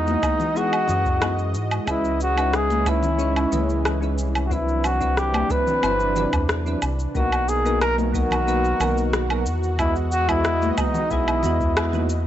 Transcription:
Already playing: E2 E3 G#3 B3 D#4 F#4 D#5
0.07 high conga, cabasa
0.22 E3 G#3 B3 D#4 F#4, kick, cabasa, low woodblock
0.40 low conga, cabasa
0.54 E3 G#3 B3 D#4 F#4 G#4, cabasa
0.73 cabasa, low woodblock
0.88 F#2, low conga, cabasa
1.06 kick, cabasa
1.20 E3 G#3 B3 D#4 F#4, cross-stick, cabasa, low woodblock
1.39 cabasa
1.54 G#2, cabasa
1.71 cabasa, low woodblock
1.86 C#2 E3 G#3 C#4 E4 B4 D#5, kick, cabasa, low woodblock
2.05 cabasa
2.21 F#4, cabasa
2.36 G#3 C#4 D#4 E4 B4, cabasa, low woodblock
2.54 G#4, cross-stick, cabasa
2.70 high conga, cabasa
2.85 G#3 C#4 D#4 E4 B4, kick, cabasa, low woodblock
3.03 low conga, cabasa
3.18 G#3 C#4 D#4 E4 C#5, cabasa
3.36 cabasa, low woodblock
3.51 C#2 G#3 C#4 E4 B4 D#5, high conga, low conga, cabasa
3.69 cabasa
3.85 cross-stick, cabasa, low woodblock
4.01 G#3 C#4 D#4 E4 B4, cabasa
4.18 C2, cabasa
4.35 cabasa, low woodblock
4.46 F#3 F#4
4.51 C3 C4 D4 E4 B4, kick, cabasa
4.68 cabasa
4.84 F#4, cabasa, low woodblock
4.99 F#3 C4 D4 E4 B4, kick, cabasa
5.17 G4, cross-stick, cabasa
5.34 high conga, cabasa, low woodblock
5.49 F#3 C4 D4 E4 B4, kick, cabasa
5.67 low conga, cabasa
5.82 G1 F#3 C4 D4 E4 C5, cabasa, low woodblock
6.00 cabasa
6.15 F#3 C4 D4 E4 B4, low conga, cabasa
6.33 E2, kick, cabasa, low woodblock
6.49 cross-stick, cabasa
6.65 F#3 C4 D4 E4 B4, cabasa
6.82 C2, cabasa, low woodblock
6.99 cabasa
7.14 B1 D#3 F#3 A#3 B3 D#4 F#4 A#4, kick, cabasa
7.32 cabasa, low woodblock
7.49 G#4, cabasa
7.64 F#3 A#3 B3 D#4 A#4, cabasa
7.81 A#4, cross-stick, cabasa, low woodblock
7.98 high conga, cabasa
8.12 F#3 A#3 B3 D#4 F#4 A#4, kick, cabasa
8.31 low conga, cabasa, low woodblock
8.46 F#3 A#3 B3 D#4 B4, cabasa
8.65 cabasa
8.79 B1 F#3 A#3 B3 D#4 A#4, high conga, low conga, cabasa, low woodblock
8.98 cabasa
9.13 cross-stick, cabasa
9.29 F#3 A#3 B3 D#4 A#4, cabasa, low woodblock
9.46 E2 E3 G#3 D#5, cabasa
9.63 cabasa
9.78 E3 G#3 B3 E4 F#4 D#5, kick, cabasa, low woodblock
9.96 cabasa
10.12 F#4, cabasa
10.28 E3 G#3 B3 E4 F#4 D#5, kick, cabasa, low woodblock
10.45 cross-stick, cabasa
10.62 high conga, cabasa
10.72 E4
10.77 E3 G#3 B3 D#4 F#4, kick, cabasa, low woodblock
10.94 low conga, cabasa
11.10 B1 E3 G#3 B3 D#4 E4 G#4, kick, cabasa
11.28 cabasa, low woodblock
11.43 E2 E3 G#3 B3 F#4 D#5, low conga, cabasa
11.61 kick, cabasa
11.77 cross-stick, cabasa, low woodblock
11.93 E3 G#3 B3 D#4 F#4, high conga, low conga, cabasa
12.10 cabasa

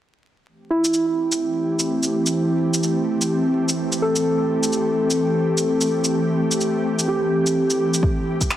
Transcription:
0.46 E3 A3 C4 G4
0.70 E4
0.85 shaker
0.94 shaker
1.32 shaker
1.79 shaker
2.03 shaker
2.26 shaker
2.74 shaker
2.83 shaker
3.22 shaker
3.69 shaker
3.92 shaker
4.02 A4
4.16 shaker
4.63 shaker
4.72 shaker
5.11 shaker
5.58 shaker
5.81 shaker
6.04 shaker
6.52 shaker
6.61 shaker
6.99 shaker
7.08 G4
7.47 shaker
7.70 shaker
7.94 shaker
8.03 A2 C4 D4, kick
8.41 kick, shaker
8.50 finger snap, shaker

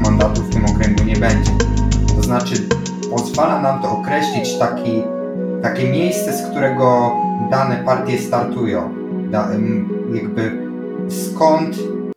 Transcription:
Already playing: G#1 G#3 D#4 F#4 A#5
0.04 shaker
0.20 G#4, kick, cross-stick, closed hi-hat, muted conga, shaker
0.35 F#3, closed hi-hat, shaker
0.51 D#1, closed hi-hat, low conga, shaker
0.67 shaker
0.83 F#3, closed hi-hat, shaker
0.98 G#1, kick, closed hi-hat, high conga, shaker
1.15 G#4, closed hi-hat, muted conga, shaker
1.29 B3, shaker
1.46 closed hi-hat, muted conga, low conga, shaker
1.60 B3, cross-stick, closed hi-hat, shaker
1.77 B3, closed hi-hat, shaker
1.92 muted conga, high conga, shaker
2.08 G#4, closed hi-hat, low conga, shaker
2.23 F#3, closed hi-hat, shaker
2.40 closed hi-hat, shaker
2.55 shaker
2.71 F#3, cross-stick, closed hi-hat, high conga, shaker
2.86 closed hi-hat, shaker
3.02 G#4, closed hi-hat, shaker
3.17 B3, shaker
3.34 closed hi-hat, muted conga, shaker
3.47 F#3 G#3 D#4 F#4 B4 G#5
3.96 F#3
4.27 G#4
4.42 B3 B4
4.73 B3 D#5
4.78 C#5
4.90 B3
5.21 G#4
5.35 F#3 B4
5.68 C#5
5.83 F#3
5.99 D#5
6.14 G#4
6.29 B3 F5
6.61 B3 G#5
6.78 B3
7.09 G#4
7.23 F#3
7.72 F#3
8.03 G#4
8.17 B3
8.48 B3
8.65 B3
8.97 G#4
9.11 F#3
9.59 F#3
9.90 G#4
10.04 B3
10.36 B3
10.52 B3
10.84 G#4
10.98 F#3
11.47 F#3
11.78 G#4
11.92 B3

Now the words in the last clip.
mandatów w tym okręgu nie będzie. To znaczy, pozwala nam to określić taki, takie miejsce, z którego dane partie startują. Da, jakby skąd,